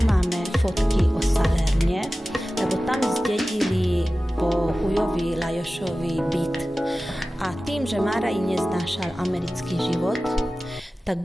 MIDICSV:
0, 0, Header, 1, 6, 480
1, 0, Start_track
1, 0, Tempo, 451128
1, 98, Time_signature, 4, 2, 24, 8
1, 11487, End_track
2, 0, Start_track
2, 0, Title_t, "Tine electric piano"
2, 0, Program_c, 0, 4
2, 818, Note_on_c, 0, 57, 78
2, 818, Note_on_c, 0, 64, 72
2, 818, Note_on_c, 0, 68, 86
2, 1408, Note_off_c, 0, 64, 0
2, 1409, Note_off_c, 0, 57, 0
2, 1409, Note_off_c, 0, 68, 0
2, 1442, Note_on_c, 0, 57, 87
2, 1443, Note_on_c, 0, 64, 78
2, 1443, Note_on_c, 0, 68, 96
2, 1632, Note_off_c, 0, 57, 0
2, 1632, Note_off_c, 0, 64, 0
2, 1632, Note_off_c, 0, 68, 0
2, 2737, Note_on_c, 0, 59, 79
2, 2737, Note_on_c, 0, 63, 73
2, 2737, Note_on_c, 0, 69, 86
2, 3198, Note_off_c, 0, 59, 0
2, 3198, Note_off_c, 0, 63, 0
2, 3198, Note_off_c, 0, 69, 0
2, 3217, Note_on_c, 0, 59, 89
2, 3217, Note_on_c, 0, 69, 99
2, 3218, Note_on_c, 0, 63, 79
2, 3424, Note_off_c, 0, 59, 0
2, 3424, Note_off_c, 0, 69, 0
2, 3425, Note_off_c, 0, 63, 0
2, 4658, Note_on_c, 0, 63, 75
2, 4658, Note_on_c, 0, 64, 67
2, 4658, Note_on_c, 0, 66, 67
2, 4658, Note_on_c, 0, 68, 81
2, 5248, Note_off_c, 0, 68, 0
2, 5249, Note_off_c, 0, 63, 0
2, 5249, Note_off_c, 0, 64, 0
2, 5249, Note_off_c, 0, 66, 0
2, 5285, Note_on_c, 0, 66, 74
2, 5286, Note_on_c, 0, 63, 80
2, 5286, Note_on_c, 0, 64, 73
2, 5286, Note_on_c, 0, 68, 88
2, 5473, Note_off_c, 0, 66, 0
2, 5474, Note_off_c, 0, 63, 0
2, 5474, Note_off_c, 0, 64, 0
2, 5474, Note_off_c, 0, 68, 0
2, 6578, Note_on_c, 0, 64, 68
2, 6579, Note_on_c, 0, 61, 74
2, 6579, Note_on_c, 0, 71, 81
2, 7169, Note_off_c, 0, 61, 0
2, 7169, Note_off_c, 0, 64, 0
2, 7169, Note_off_c, 0, 71, 0
2, 7203, Note_on_c, 0, 61, 81
2, 7203, Note_on_c, 0, 64, 72
2, 7203, Note_on_c, 0, 71, 89
2, 7392, Note_off_c, 0, 61, 0
2, 7392, Note_off_c, 0, 64, 0
2, 7392, Note_off_c, 0, 71, 0
2, 8497, Note_on_c, 0, 57, 73
2, 8497, Note_on_c, 0, 64, 69
2, 8497, Note_on_c, 0, 66, 70
2, 8497, Note_on_c, 0, 68, 83
2, 9088, Note_off_c, 0, 57, 0
2, 9088, Note_off_c, 0, 64, 0
2, 9088, Note_off_c, 0, 66, 0
2, 9088, Note_off_c, 0, 68, 0
2, 9122, Note_on_c, 0, 66, 75
2, 9123, Note_on_c, 0, 57, 79
2, 9123, Note_on_c, 0, 64, 73
2, 9123, Note_on_c, 0, 68, 90
2, 9312, Note_off_c, 0, 57, 0
2, 9312, Note_off_c, 0, 64, 0
2, 9312, Note_off_c, 0, 66, 0
2, 9312, Note_off_c, 0, 68, 0
2, 10418, Note_on_c, 0, 59, 74
2, 10418, Note_on_c, 0, 63, 68
2, 10418, Note_on_c, 0, 69, 83
2, 10879, Note_off_c, 0, 59, 0
2, 10879, Note_off_c, 0, 63, 0
2, 10879, Note_off_c, 0, 69, 0
2, 10897, Note_on_c, 0, 59, 83
2, 10897, Note_on_c, 0, 63, 74
2, 10897, Note_on_c, 0, 69, 91
2, 11104, Note_off_c, 0, 59, 0
2, 11104, Note_off_c, 0, 63, 0
2, 11104, Note_off_c, 0, 69, 0
2, 11487, End_track
3, 0, Start_track
3, 0, Title_t, "Analog synth pad"
3, 0, Program_c, 1, 89
3, 0, Note_on_c, 1, 64, 74
3, 0, Note_on_c, 1, 68, 89
3, 98, Note_on_c, 1, 61, 76
3, 100, Note_on_c, 1, 57, 81
3, 1976, Note_off_c, 1, 68, 0
3, 1979, Note_off_c, 1, 64, 0
3, 1999, Note_off_c, 1, 61, 0
3, 2020, Note_on_c, 1, 61, 76
3, 2020, Note_on_c, 1, 63, 75
3, 2020, Note_on_c, 1, 66, 92
3, 3900, Note_off_c, 1, 57, 0
3, 3920, Note_off_c, 1, 61, 0
3, 3920, Note_off_c, 1, 63, 0
3, 3920, Note_off_c, 1, 66, 0
3, 3939, Note_on_c, 1, 52, 78
3, 3939, Note_on_c, 1, 66, 74
3, 3939, Note_on_c, 1, 68, 88
3, 3940, Note_on_c, 1, 59, 72
3, 3940, Note_on_c, 1, 75, 72
3, 5839, Note_off_c, 1, 52, 0
3, 5839, Note_off_c, 1, 66, 0
3, 5856, Note_on_c, 1, 49, 79
3, 5858, Note_on_c, 1, 64, 72
3, 7740, Note_off_c, 1, 68, 0
3, 7741, Note_off_c, 1, 59, 0
3, 7741, Note_off_c, 1, 75, 0
3, 7758, Note_off_c, 1, 49, 0
3, 7772, Note_on_c, 1, 57, 73
3, 7772, Note_on_c, 1, 61, 73
3, 7773, Note_on_c, 1, 68, 88
3, 7774, Note_on_c, 1, 42, 79
3, 9659, Note_off_c, 1, 64, 0
3, 9676, Note_off_c, 1, 57, 0
3, 9676, Note_off_c, 1, 68, 0
3, 9677, Note_off_c, 1, 42, 0
3, 9697, Note_on_c, 1, 47, 79
3, 9697, Note_on_c, 1, 66, 72
3, 9697, Note_on_c, 1, 69, 86
3, 9697, Note_on_c, 1, 75, 73
3, 11487, Note_off_c, 1, 47, 0
3, 11487, Note_off_c, 1, 61, 0
3, 11487, Note_off_c, 1, 66, 0
3, 11487, Note_off_c, 1, 69, 0
3, 11487, Note_off_c, 1, 75, 0
3, 11487, End_track
4, 0, Start_track
4, 0, Title_t, "Sub bass"
4, 0, Program_c, 2, 38
4, 96, Note_on_c, 2, 30, 96
4, 228, Note_off_c, 2, 30, 0
4, 814, Note_on_c, 2, 28, 98
4, 947, Note_off_c, 2, 28, 0
4, 959, Note_on_c, 2, 28, 91
4, 1046, Note_off_c, 2, 28, 0
4, 1295, Note_on_c, 2, 30, 81
4, 2001, Note_off_c, 2, 30, 0
4, 11487, End_track
5, 0, Start_track
5, 0, Title_t, "Sub drop"
5, 0, Program_c, 3, 103
5, 3937, Note_on_c, 3, 60, 70
5, 5857, Note_off_c, 3, 60, 0
5, 11487, End_track
6, 0, Start_track
6, 0, Title_t, "Drums"
6, 4, Note_on_c, 9, 26, 63
6, 4, Note_on_c, 9, 42, 67
6, 97, Note_on_c, 9, 36, 114
6, 110, Note_off_c, 9, 26, 0
6, 110, Note_off_c, 9, 42, 0
6, 203, Note_off_c, 9, 36, 0
6, 245, Note_on_c, 9, 42, 56
6, 338, Note_on_c, 9, 46, 112
6, 351, Note_off_c, 9, 42, 0
6, 444, Note_off_c, 9, 46, 0
6, 483, Note_on_c, 9, 42, 72
6, 576, Note_on_c, 9, 36, 114
6, 577, Note_on_c, 9, 37, 114
6, 589, Note_off_c, 9, 42, 0
6, 682, Note_off_c, 9, 36, 0
6, 684, Note_off_c, 9, 37, 0
6, 723, Note_on_c, 9, 42, 39
6, 818, Note_on_c, 9, 46, 111
6, 830, Note_off_c, 9, 42, 0
6, 924, Note_off_c, 9, 46, 0
6, 964, Note_on_c, 9, 42, 70
6, 1057, Note_on_c, 9, 36, 113
6, 1070, Note_off_c, 9, 42, 0
6, 1163, Note_off_c, 9, 36, 0
6, 1298, Note_on_c, 9, 46, 110
6, 1404, Note_off_c, 9, 46, 0
6, 1444, Note_on_c, 9, 42, 72
6, 1536, Note_on_c, 9, 36, 112
6, 1538, Note_on_c, 9, 37, 114
6, 1550, Note_off_c, 9, 42, 0
6, 1643, Note_off_c, 9, 36, 0
6, 1644, Note_off_c, 9, 37, 0
6, 1684, Note_on_c, 9, 42, 55
6, 1778, Note_on_c, 9, 46, 110
6, 1791, Note_off_c, 9, 42, 0
6, 1884, Note_off_c, 9, 46, 0
6, 1924, Note_on_c, 9, 26, 64
6, 1924, Note_on_c, 9, 42, 70
6, 2030, Note_off_c, 9, 26, 0
6, 2030, Note_off_c, 9, 42, 0
6, 2163, Note_on_c, 9, 42, 55
6, 2258, Note_on_c, 9, 46, 115
6, 2270, Note_off_c, 9, 42, 0
6, 2365, Note_off_c, 9, 46, 0
6, 2404, Note_on_c, 9, 42, 70
6, 2498, Note_on_c, 9, 37, 114
6, 2510, Note_off_c, 9, 42, 0
6, 2604, Note_off_c, 9, 37, 0
6, 2644, Note_on_c, 9, 42, 38
6, 2738, Note_on_c, 9, 46, 109
6, 2751, Note_off_c, 9, 42, 0
6, 2844, Note_off_c, 9, 46, 0
6, 2884, Note_on_c, 9, 42, 66
6, 2990, Note_off_c, 9, 42, 0
6, 3125, Note_on_c, 9, 26, 53
6, 3125, Note_on_c, 9, 42, 39
6, 3218, Note_on_c, 9, 46, 110
6, 3232, Note_off_c, 9, 26, 0
6, 3232, Note_off_c, 9, 42, 0
6, 3325, Note_off_c, 9, 46, 0
6, 3364, Note_on_c, 9, 42, 68
6, 3459, Note_on_c, 9, 37, 114
6, 3470, Note_off_c, 9, 42, 0
6, 3565, Note_off_c, 9, 37, 0
6, 3604, Note_on_c, 9, 38, 73
6, 3604, Note_on_c, 9, 42, 54
6, 3698, Note_on_c, 9, 46, 111
6, 3710, Note_off_c, 9, 38, 0
6, 3710, Note_off_c, 9, 42, 0
6, 3804, Note_off_c, 9, 46, 0
6, 3844, Note_on_c, 9, 38, 98
6, 3844, Note_on_c, 9, 42, 69
6, 3950, Note_off_c, 9, 38, 0
6, 3950, Note_off_c, 9, 42, 0
6, 4084, Note_on_c, 9, 42, 52
6, 4190, Note_off_c, 9, 42, 0
6, 4324, Note_on_c, 9, 42, 63
6, 4431, Note_off_c, 9, 42, 0
6, 4564, Note_on_c, 9, 42, 35
6, 4670, Note_off_c, 9, 42, 0
6, 4804, Note_on_c, 9, 42, 63
6, 4911, Note_off_c, 9, 42, 0
6, 5284, Note_on_c, 9, 42, 63
6, 5390, Note_off_c, 9, 42, 0
6, 5523, Note_on_c, 9, 42, 50
6, 5630, Note_off_c, 9, 42, 0
6, 5764, Note_on_c, 9, 26, 67
6, 5764, Note_on_c, 9, 42, 63
6, 5870, Note_off_c, 9, 26, 0
6, 5870, Note_off_c, 9, 42, 0
6, 6004, Note_on_c, 9, 42, 50
6, 6111, Note_off_c, 9, 42, 0
6, 6244, Note_on_c, 9, 42, 63
6, 6351, Note_off_c, 9, 42, 0
6, 6484, Note_on_c, 9, 42, 35
6, 6590, Note_off_c, 9, 42, 0
6, 6723, Note_on_c, 9, 42, 61
6, 6830, Note_off_c, 9, 42, 0
6, 6963, Note_on_c, 9, 26, 54
6, 6963, Note_on_c, 9, 42, 34
6, 7070, Note_off_c, 9, 26, 0
6, 7070, Note_off_c, 9, 42, 0
6, 7203, Note_on_c, 9, 42, 60
6, 7309, Note_off_c, 9, 42, 0
6, 7443, Note_on_c, 9, 42, 49
6, 7550, Note_off_c, 9, 42, 0
6, 7683, Note_on_c, 9, 26, 66
6, 7683, Note_on_c, 9, 42, 60
6, 7789, Note_off_c, 9, 26, 0
6, 7789, Note_off_c, 9, 42, 0
6, 7923, Note_on_c, 9, 42, 49
6, 8029, Note_off_c, 9, 42, 0
6, 8163, Note_on_c, 9, 42, 62
6, 8269, Note_off_c, 9, 42, 0
6, 8403, Note_on_c, 9, 42, 34
6, 8509, Note_off_c, 9, 42, 0
6, 8644, Note_on_c, 9, 42, 59
6, 8750, Note_off_c, 9, 42, 0
6, 9123, Note_on_c, 9, 42, 62
6, 9229, Note_off_c, 9, 42, 0
6, 9363, Note_on_c, 9, 42, 48
6, 9469, Note_off_c, 9, 42, 0
6, 9603, Note_on_c, 9, 26, 64
6, 9603, Note_on_c, 9, 42, 59
6, 9709, Note_off_c, 9, 26, 0
6, 9709, Note_off_c, 9, 42, 0
6, 9843, Note_on_c, 9, 42, 51
6, 9950, Note_off_c, 9, 42, 0
6, 10084, Note_on_c, 9, 42, 63
6, 10190, Note_off_c, 9, 42, 0
6, 10325, Note_on_c, 9, 42, 35
6, 10431, Note_off_c, 9, 42, 0
6, 10565, Note_on_c, 9, 42, 60
6, 10671, Note_off_c, 9, 42, 0
6, 10803, Note_on_c, 9, 26, 51
6, 10803, Note_on_c, 9, 42, 34
6, 10910, Note_off_c, 9, 26, 0
6, 10910, Note_off_c, 9, 42, 0
6, 11044, Note_on_c, 9, 42, 63
6, 11150, Note_off_c, 9, 42, 0
6, 11283, Note_on_c, 9, 42, 48
6, 11389, Note_off_c, 9, 42, 0
6, 11487, End_track
0, 0, End_of_file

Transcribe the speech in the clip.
máme fotky o Salerne, lebo tam zdedili po Ujovi Lajošovi byt a tým, že Maraj neznášal americký život, tak